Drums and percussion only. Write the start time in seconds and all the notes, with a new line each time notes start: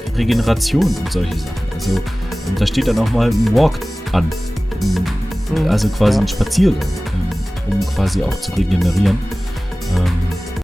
0.07 kick, closed hi-hat, high tom, shaker
0.21 high tom, shaker
0.31 cross-stick, open hi-hat, shaker
0.47 closed hi-hat, mid tom, shaker
0.56 kick, closed hi-hat, shaker
0.71 djembe slap, djembe tone, high conga, shaker
0.82 cross-stick, open hi-hat, shaker
0.96 closed hi-hat, djembe slap, high conga, djembe tone, shaker
1.07 kick, cross-stick, clap, closed hi-hat, shaker
1.21 high conga, shaker
1.31 kick, cross-stick, open hi-hat, high conga, low conga, shaker
1.47 closed hi-hat, djembe slap, shaker
1.57 kick, clap, closed hi-hat, shaker
1.72 cross-stick, closed hi-hat, shaker
1.81 open hi-hat, high conga, shaker
1.97 cross-stick, shaker
2.07 kick, clap, closed hi-hat, shaker
2.22 djembe slap, low conga, shaker
2.31 cross-stick, open hi-hat, djembe tone, low conga, shaker
2.46 closed hi-hat, djembe tone, shaker
2.56 kick, cross-stick, closed hi-hat, shaker
2.71 djembe slap, high conga, djembe tone, shaker
2.82 cross-stick, open hi-hat, shaker
2.96 closed hi-hat, djembe slap, djembe tone, high conga, shaker
3.07 kick, clap, closed hi-hat, shaker
3.22 cross-stick, high conga, shaker
3.31 kick, open hi-hat, high conga, shaker
3.46 cross-stick, closed hi-hat, djembe slap, shaker
3.56 kick, clap, closed hi-hat, low conga, shaker
3.72 closed hi-hat, shaker
3.81 cross-stick, open hi-hat, djembe tone, high conga, shaker
3.97 closed hi-hat, shaker
4.07 kick, cross-stick, clap, closed hi-hat, shaker
4.22 shaker
4.32 cross-stick, open hi-hat, shaker
4.46 closed hi-hat, shaker
4.56 kick, closed hi-hat, shaker
4.71 cross-stick, djembe slap, high conga, djembe tone, shaker
4.82 open hi-hat, shaker
4.96 cross-stick, closed hi-hat, djembe slap, high conga, djembe tone, shaker
5.07 kick, clap, closed hi-hat, shaker
5.22 high conga, shaker
5.31 kick, cross-stick, open hi-hat, high conga, low conga, shaker
5.46 closed hi-hat, djembe slap, shaker
5.56 kick, cross-stick, clap, closed hi-hat, shaker
5.71 closed hi-hat, shaker
5.82 cross-stick, open hi-hat, high conga, shaker
5.96 closed hi-hat, shaker
6.07 kick, clap, closed hi-hat, shaker
6.21 cross-stick, djembe slap, low conga, shaker
6.31 open hi-hat, djembe tone, low conga, shaker
6.46 cross-stick, closed hi-hat, djembe tone, shaker
6.57 kick, closed hi-hat, shaker
6.71 djembe slap, high conga, djembe tone, shaker
6.81 cross-stick, open hi-hat, shaker
6.96 closed hi-hat, djembe slap, djembe tone, high conga, shaker
7.06 kick, cross-stick, clap, closed hi-hat, shaker
7.21 high conga, shaker
7.32 kick, cross-stick, open hi-hat, high conga, shaker
7.46 closed hi-hat, djembe slap, shaker
7.56 kick, clap, closed hi-hat, low conga, shaker
7.72 cross-stick, closed hi-hat, shaker
7.81 open hi-hat, djembe tone, high conga, shaker
7.96 cross-stick, closed hi-hat, shaker
8.07 kick, clap, closed hi-hat, shaker
8.22 shaker
8.31 cross-stick, open hi-hat, shaker
8.46 closed hi-hat, shaker
8.57 kick, closed hi-hat, shaker
8.71 djembe slap, djembe tone, high conga, shaker
8.81 cross-stick, open hi-hat, shaker
8.96 closed hi-hat, djembe slap, high conga, djembe tone, shaker
9.07 kick, cross-stick, clap, closed hi-hat, shaker
9.21 high conga, shaker
9.31 kick, cross-stick, open hi-hat, high conga, low conga, shaker
9.47 closed hi-hat, djembe slap, shaker
9.57 kick, clap, closed hi-hat, shaker
9.71 cross-stick, closed hi-hat, shaker
9.81 open hi-hat, high conga, shaker
9.97 cross-stick, closed hi-hat, shaker
10.07 kick, clap, closed hi-hat, shaker
10.21 djembe slap, low conga, shaker
10.31 cross-stick, open hi-hat, djembe tone, low conga, shaker
10.46 closed hi-hat, djembe tone, shaker
10.56 kick, cross-stick, closed hi-hat, shaker